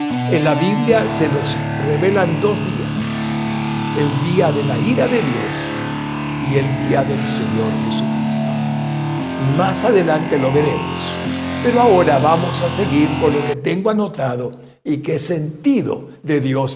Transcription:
0.10 B2 B3
0.35 D3 D4
0.89 D2 A2 D3
2.97 D2 A2 D3
5.03 D2 A2
5.07 D3
7.12 D2 A2 D3
9.19 F2 C3 F3
11.25 F2 C3 F3
13.29 B2 F#3
13.34 B3

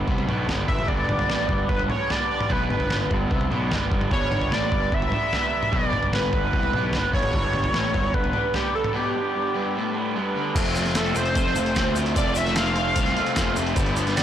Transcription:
Already playing: G3 B3 D4
0.07 C2 C3, kick
0.18 floor tom
0.27 B1 B2 G3 B3 D4, mid tom
0.46 G1 G2 G3 B3 D4, snare, floor tom
0.68 G1 G2 E5 B6, kick
0.79 mid tom
0.87 G1 G2 G3 B3 D4 D5 A6, kick, floor tom
1.08 G1 G2, mid tom
1.19 floor tom
1.28 A1 A2, snare
1.49 G1 G2, kick, floor tom
1.69 G1 G2 B4 F#6, kick
1.79 floor tom
1.88 G3 B3 D4 C#5 G#6, mid tom
2.09 G3 B3 D4 D5 A6, snare, floor tom
2.31 D5 A6
2.41 mid tom
2.49 B1 B2 G3 B3 D4 B4 F#6, kick, floor tom
2.70 G1 G2 B4 F#6, mid tom
2.80 floor tom
2.90 G1 G2, snare, mid tom
3.11 G1 G2, kick, floor tom
3.30 C2 C3, kick
3.41 floor tom
3.50 B1 B2 G3 B3 D4, mid tom
3.71 G1 G2 G3 B3 D4, snare, floor tom
3.91 G1 G2, kick
4.01 mid tom
4.11 G1 G2 G3 B3 D4 C#5 G#6, kick, floor tom
4.31 G1 G2, mid tom
4.41 floor tom
4.51 A1 A2 D5 A6, snare
4.72 G1 G2, kick, floor tom
4.92 G1 G2 E5 B6, kick
5.02 floor tom
5.12 G3 B3 D4, mid tom
5.32 G3 B3 D4, snare, floor tom
5.63 mid tom
5.72 B1 B2 G3 B3 D4 D5 A6, kick, floor tom
5.93 G1 G2, mid tom
6.03 floor tom
6.13 G1 G2 B4 F#6, snare, mid tom
6.33 G1 G2 B4 F#6, kick, floor tom
6.53 C2 C3, kick
6.63 floor tom
6.73 B1 B2 G3 B3 D4, mid tom
6.93 G1 G2 G3 B3 D4, snare, floor tom
7.13 G1 G2 C#5 G#6, kick
7.23 mid tom
7.33 G1 G2 G3 B3 D4, kick, floor tom
7.53 G1 G2, mid tom
7.64 floor tom
7.74 A1 A2, snare
7.94 G1 G2, kick, floor tom
8.14 G1 G2 B4 F#6, kick
8.24 floor tom
8.33 G3 B3 D4, mid tom
8.54 G3 B3 D4 G4 D6, snare, floor tom
8.75 A4 E6
8.84 mid tom
8.93 B2 G3 B3 D4 G4 D6
9.14 G2
9.35 G2
9.55 G2
9.75 A2
9.94 G3 B3 D4
10.15 G2 G3 B3 D4
10.36 D3
10.55 F1 F2 C3 F3 A3 C4 F4 C5 A5, kick, closed hi-hat, crash, shaker
10.65 closed hi-hat
10.75 F2 C3 F3 A3 C4 F4, closed hi-hat, shaker
10.85 snare, closed hi-hat, shaker
10.95 F2 C3 F3 A3 C4 F4 A4 E6, snare, closed hi-hat, shaker
11.06 closed hi-hat
11.15 F1 F2 C3 F3 A3 C4 F4 C5 G6, closed hi-hat, shaker
11.26 closed hi-hat
11.35 F1 F2 C3 F3 A3 C4 F4, kick, closed hi-hat, shaker
11.46 snare
11.56 F1 F2 C3 F3 A3 C4 F4, closed hi-hat, shaker
11.66 closed hi-hat
11.75 D2 F2 C3 F3 A3 C4 F4, kick, snare, closed hi-hat, shaker
11.96 F2 C3 F3 A3 C4 F4, closed hi-hat, shaker
12.06 closed hi-hat
12.15 F1 F2 C3 F3 A3 C4 F4 D5 A6, kick, closed hi-hat, shaker
12.35 F2 C3 F3 A3 C4 F4 E5 B6, closed hi-hat, shaker
12.45 snare, closed hi-hat, shaker
12.55 F2 C3 F3 A3 C4 F4 F5 C7, snare, closed hi-hat, shaker
12.66 closed hi-hat
12.75 F2 C3 F3 A3 C4 F4, closed hi-hat
12.94 C2 F2 C3 F3 A3 C4 F4, kick, closed hi-hat, shaker
13.06 snare, closed hi-hat
13.16 F2 C3 F3 A3 C4 F4, closed hi-hat
13.26 closed hi-hat
13.35 F1 F2 C3 F3 A3 C4 F4, kick, snare, closed hi-hat, shaker
13.55 F2 C3 F3 A3 C4 F4, closed hi-hat, shaker
13.67 closed hi-hat
13.76 G1 G2 D3 G3 B3 D4 G4 B4, kick, closed hi-hat, shaker
13.86 closed hi-hat
13.96 G2 D3 G3 B3 D4 G4, closed hi-hat, shaker
14.06 snare, closed hi-hat, shaker
14.16 G2 D3 G3 B3 D4 G4 D5 A6, snare, closed hi-hat, shaker

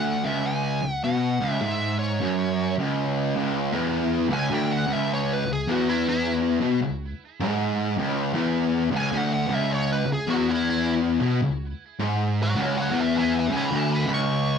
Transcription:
Already playing: D2 F#5
0.24 C#2 E5
0.46 G#5
0.82 C#2
0.93 F#5
1.04 B2 F#5
1.40 C#2
1.51 E5
1.62 G#2 E5
1.99 C#5
2.20 F#2
2.78 C#2
3.36 C#2
3.72 E2
4.30 C#2 G#5
4.51 D2 G5
4.72 F#5
4.87 C#2
4.93 E5
5.13 C#5
5.33 B4
5.46 C#2
5.53 G#4
5.67 E2
5.71 F#4
5.89 E4
6.09 E4
6.61 B2
6.82 C#2
7.40 G#2
7.98 C#2
8.33 E2
8.91 C#2
8.97 G#5
9.12 D2
9.17 F#5
9.33 F#5
9.47 C#2
9.54 E5
9.73 C#5
9.92 B4
10.05 C#2
10.13 G#4
10.27 E2 F#4
10.51 E4
10.70 E4
11.21 B2
11.42 C#2
11.99 G#2
12.42 C#5 F#5
12.56 C#2
12.62 C#5 F#5
12.80 C#5 F#5
12.91 E2
12.99 E5 G#5
13.19 E5 G#5
13.39 E5 G#5
13.49 C#2
13.57 G#5 B5
13.71 D2 G#5
13.76 B5
13.92 G#5 B5
14.07 C#2
14.14 C#6

